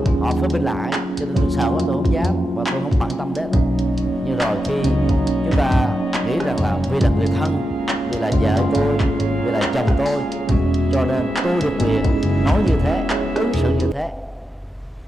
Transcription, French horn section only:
3.54 6.98 B2 medium
3.54 6.98 F#4 medium
3.54 10.45 A#4 medium
3.54 6.98 C#5 medium
3.54 6.98 D#5 medium
7.02 10.46 F#3 medium
7.02 13.92 C#4 medium
7.02 13.92 G#4 medium
7.02 10.46 F5 medium
10.49 13.92 E3 medium
10.49 13.92 F#4 medium
10.49 13.92 E5 medium

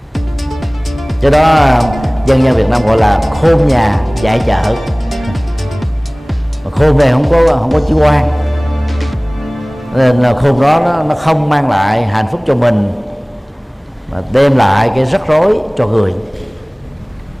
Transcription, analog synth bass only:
0.27 0.35 D2 medium
0.39 0.47 D2 medium
0.51 0.59 D2 medium
0.86 0.95 D2 medium
0.98 1.06 D2 medium
1.22 1.30 D2 medium
1.33 1.42 D2 medium
1.46 1.54 C2 medium
1.81 1.89 D1 medium
1.93 2.01 D1 medium
2.16 2.24 D2 medium
2.28 2.36 D2 loud
2.40 2.48 D2 medium
2.75 2.84 D1 medium
2.87 2.95 D2 medium
3.11 3.19 D2 medium
3.22 3.31 D2 medium
3.35 3.43 D2 medium
3.70 3.78 D2 medium
3.82 3.90 D2 medium
4.06 4.13 G1 medium
4.17 4.25 G1 loud
4.29 4.37 G1 medium
4.64 4.73 G1 medium
4.76 4.84 G1 medium
5.00 5.08 G1 medium
5.11 5.20 G1 medium
5.24 5.32 F1 medium
5.59 5.67 G2 medium
5.71 5.79 G2 medium
7.71 9.09 D2 medium

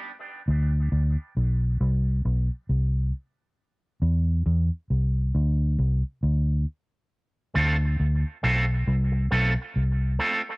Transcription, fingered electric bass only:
0.48 0.89 D2 loud
0.92 1.15 D2 medium
1.37 1.78 B1 medium
1.80 2.22 C2 medium
2.25 2.48 B1 medium
2.69 3.10 C2 medium
4.02 4.43 E2 medium
4.46 4.69 E2 loud
4.90 5.32 C2 medium
5.35 5.76 D2 loud
5.79 6.01 C2 medium
6.23 6.64 D2 medium
7.56 7.97 D2 loud
8.00 8.22 D2 medium
8.44 8.85 B1 medium
8.87 9.29 C2 medium
9.32 9.55 B1 medium
9.76 10.18 C2 medium

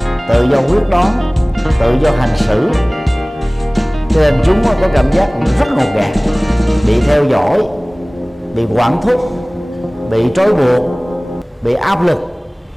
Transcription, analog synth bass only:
0.00 0.17 D#1 medium
0.68 1.33 F1 medium
1.36 1.53 D#1 loud
1.55 1.69 F1 medium
1.70 2.54 D#1 loud
2.73 2.89 A#1 medium
3.41 4.06 D#1 medium
4.10 4.26 A#1 loud
4.28 4.42 D#1 medium
4.44 5.27 D#1 loud
5.46 5.62 A#1 medium
6.14 6.48 D#1 medium
6.48 6.78 A#1 medium
6.82 6.98 A#1 medium
7.01 7.14 A#1 loud

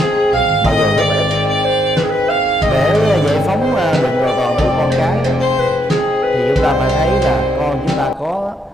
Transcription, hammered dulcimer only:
0.00 0.70 F3 medium
0.00 0.64 G#3 medium
0.00 0.33 C4 medium
0.65 1.30 D#3 medium
0.65 1.31 G#3 medium
0.65 0.98 C4 medium
1.31 1.96 D#3 medium
1.31 1.96 G#3 medium
1.31 1.65 C4 medium
1.97 2.62 D#3 medium
1.97 2.62 G#3 medium
1.97 2.30 C4 medium
2.63 3.27 D#3 medium
2.63 3.28 G#3 medium
2.63 2.96 C4 medium
3.28 3.94 D#3 medium
3.28 3.95 G#3 medium
3.28 3.62 C4 medium
3.95 4.64 D#3 medium
3.95 4.59 G#3 medium
3.95 4.28 C4 medium
4.60 5.25 F3 medium
4.60 5.25 G#3 medium
4.60 4.93 C4 medium
5.26 5.90 F3 medium
5.26 5.90 G#3 medium
5.26 5.59 C4 medium
5.91 6.61 F3 medium
5.91 6.61 G#3 medium
5.91 6.24 C4 medium
6.57 7.22 D#3 medium
6.57 7.23 G3 medium
6.57 6.90 C4 medium
7.24 7.87 D#3 medium
7.24 7.87 G3 medium
7.24 7.56 C4 medium
7.88 8.13 D#3 medium
7.88 8.13 G3 medium
7.88 8.13 C4 medium

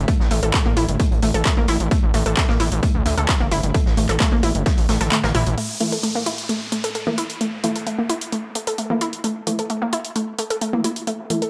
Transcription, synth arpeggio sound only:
0.08 0.11 A3 medium
0.31 0.36 A3 medium
0.43 0.50 A4 medium
0.54 0.59 A3 medium
0.66 0.70 A#3 loud
0.77 0.84 E4 loud
1.00 1.03 A3 medium
1.23 1.27 A3 medium
1.34 1.41 A4 medium
1.45 1.50 A3 medium
1.57 1.62 A#3 loud
1.68 1.76 E4 loud
1.91 1.94 A3 medium
2.14 2.19 A3 medium
2.26 2.33 A4 medium
2.37 2.42 A3 medium
2.49 2.53 A#3 loud
2.60 2.67 E4 loud
2.83 2.86 A3 medium
3.06 3.11 A3 medium
3.18 3.24 A4 medium
3.29 3.34 A3 medium
3.40 3.45 A#3 loud
3.52 3.59 E4 loud
3.74 3.77 A3 medium
3.97 4.02 A3 medium
4.09 4.16 A4 medium
4.20 4.25 A3 medium
4.32 4.37 A#3 loud
4.43 4.51 E4 loud
4.66 4.69 A3 medium
4.89 4.94 A3 medium
5.01 5.08 A4 medium
5.12 5.17 A3 medium
5.24 5.28 A#3 loud
5.35 5.42 E4 loud
5.58 5.61 A3 medium
5.80 5.85 A3 medium
5.92 5.99 A4 medium
6.03 6.08 A3 medium
6.15 6.20 A#3 loud
6.26 6.34 E4 loud
6.49 6.52 A3 medium
6.72 6.77 A3 medium
6.84 6.91 A4 medium
6.95 7.00 A3 medium
7.07 7.11 A#3 loud
7.18 7.25 E4 loud
7.41 7.44 A3 medium
7.64 7.69 A3 medium
7.76 7.82 A4 medium
7.87 7.92 A3 medium
7.98 8.03 A#3 loud
8.10 8.17 E4 loud
8.32 8.35 A3 medium
8.55 8.60 A3 medium
8.67 8.74 A4 medium
8.78 8.83 A3 medium
8.90 8.95 A#3 loud
9.01 9.09 E4 loud
9.24 9.27 A3 medium
9.47 9.52 A3 medium
9.59 9.66 A4 medium
9.70 9.75 A3 medium
9.82 9.86 A#3 medium
9.93 10.00 E4 loud
10.16 10.19 A3 medium
10.39 10.44 A3 medium
10.50 10.57 A4 medium
10.61 10.66 A3 medium
10.73 10.78 A#3 loud
10.84 10.92 E4 loud
11.07 11.10 A3 medium
11.30 11.35 A3 medium
11.42 11.49 A4 medium

